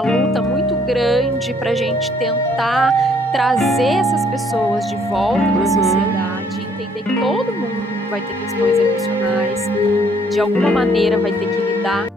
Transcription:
Already playing: F5
0.04 C3 D#3 G3 A#3 A#4
0.09 D#4
0.14 D#5
1.01 C#5
1.59 C5
1.87 D#5
2.45 F5
2.74 G5
3.57 A#2 G#3 C#4 F4
3.62 G#5
4.50 F5
5.30 A2 D#4 A4
5.34 G3 C#4
5.39 D#4 A5
7.05 G#3 C4 G#4 A#4
7.09 C4
7.16 A#4
8.56 A#4
8.85 C5
9.74 G#4
10.55 F#3 E4 F#4 A#4
10.60 A#3 E4 A#4
10.66 G#4

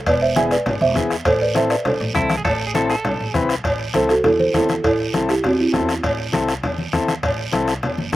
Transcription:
0.06 E1 B4 D5, bombo low, bombo rim, cowbell, high conga, long guiro
0.22 C5 E5
0.36 B3 E4 G#4 E5 G#5, bombo rim, high conga, short guiro
0.51 B4 D5, bombo rim, short guiro
0.66 G#1, bombo rim, cowbell, high conga, low conga, long guiro
0.81 E1 C5 E5, high conga
0.95 E2 B3 E4 G#4, bombo low, bombo rim, high conga, low conga, short guiro
1.10 bombo rim, short guiro
1.25 A1 A4 C5, bombo low, bombo rim, cowbell, high conga, long guiro
1.41 B4 D5
1.54 C4 E4 A4 C5 E5, bombo rim, high conga, short guiro
1.70 B4 D5, bombo rim, short guiro
1.85 C2 A4 C5, bombo rim, cowbell, high conga, low conga, long guiro
2.00 A1
2.14 C2 C4 E4 A4, bombo low, bombo rim, high conga, short guiro
2.30 bombo rim, high conga, short guiro
2.37 G#4
2.45 A1 A4, bombo low, bombo rim, cowbell, high conga, long guiro
2.67 G#4
2.74 C4 E4 A4, bombo rim, high conga, short guiro
2.90 A4, bombo rim, short guiro
3.05 C2, bombo rim, cowbell, high conga, low conga, long guiro
3.20 A1
3.30 C4 G#4
3.34 C2 E4 B4, bombo low, bombo rim, high conga, short guiro
3.49 bombo rim, short guiro
3.64 A1, bombo low, bombo rim, cowbell, high conga, long guiro
3.94 C2 C4 E4 A4 C5, bombo rim, high conga, short guiro
4.09 F#4 A4, bombo rim, short guiro
4.24 E2 E4 A4, bombo rim, cowbell, high conga, low conga, long guiro
4.40 A4 C5, high conga
4.54 E2 C4 E4 A4, bombo low, bombo rim, high conga, low timbale, short guiro
4.69 bombo rim, high conga, short guiro
4.84 A1 E4 A4, bombo low, bombo rim, cowbell, long guiro
5.13 C2 C4 E4 A4, bombo rim, high conga, short guiro
5.29 E4 G4, bombo rim, short guiro
5.44 E2 C4 F#4, bombo rim, cowbell, high conga, low conga, long guiro
5.61 C4 E4
5.73 E2 C4 E4 A4, bombo low, bombo rim, high conga, low conga, low timbale, short guiro
5.89 bombo rim, short guiro
6.03 A1, bombo low, bombo rim, cowbell, high conga, long guiro
6.33 C2 C4 E4 A4, bombo rim, high conga, short guiro
6.48 bombo rim, short guiro
6.63 E2, bombo rim, cowbell, high conga, low conga, long guiro
6.78 high conga
6.93 E2 C4 E4 A4, bombo low, bombo rim, high conga, short guiro
7.08 bombo rim, high conga, short guiro
7.23 A1, bombo low, bombo rim, cowbell, high conga, low conga, long guiro
7.52 C2 C4 E4 A4, bombo rim, high conga, short guiro
7.68 bombo rim, short guiro
7.83 E2, bombo rim, cowbell, high conga, low conga, long guiro
7.98 F#1, high conga

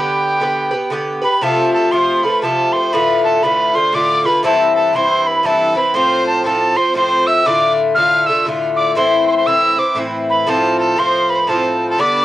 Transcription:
Already playing: D3 B3 G4 B4 G5
0.40 D3 B3 G4 B4
0.71 B3 G4 B4
0.90 D3 B3 G4 B4
1.21 B3 G4 B4 B5
1.41 C3 F3 A3 F4 A4 A5
1.74 A4 A5
1.91 C3 F3 A3 F4 C5 C6
2.23 F3 A3 F4 B4 B5
2.42 C3 F3 A3 F4 A4 A5
2.73 C5 C6
2.93 A2 D3 A3 F4 B4 B5
3.24 A4 A5
3.43 A2 D3 A3 F4 B4 B5
3.73 D3 A3 F4 C5 C6
3.93 A2 D3 A3 F4 D5 D6
4.24 D3 A3 F4 B4 B5
4.43 G2 E3 C4 E4 A4 A5
4.75 A4 A5
4.93 G2 E3 C4 E4 C5 C6
5.26 B4 B5
5.43 G2 E3 C4 E4 A4 A5
5.74 E3 C4 E4 B4 B5
5.94 A2 F3 C4 F4 C5 C6
6.27 A5
6.44 A2 F3 C4 F4 A4 A5
6.75 F3 C4 F4 C5 C6
6.94 A2 F3 C4 F4 C5 C6
7.27 E5 E6
7.45 A2 D3 A3 F4 D5 D6
7.95 A2 D3 A3 F4 F5 F6
8.26 D3 A3 F4 E5 E6
8.45 A2 D3 A3 F4
8.76 D5 D6
8.95 A2 E3 C4 E4 C5 C6
9.28 C5 C6
9.32 C6
9.37 C5 C6
9.46 A2 E3 C4 E4 E5 E6
9.76 E3 C4 E4 D6
9.95 A2 E3 C4 E4
10.30 B4 B5
10.47 A2 F3 C4 F4 A4 A5
10.79 A4 A5
10.96 A2 F3 C4 F4 C5 C6
11.29 B4 B5
11.35 C5
11.40 B4
11.47 A2 F3 C4 F4 A4 A5
11.90 A4 A5
11.98 G2 D3 B3 D4 D5 D6

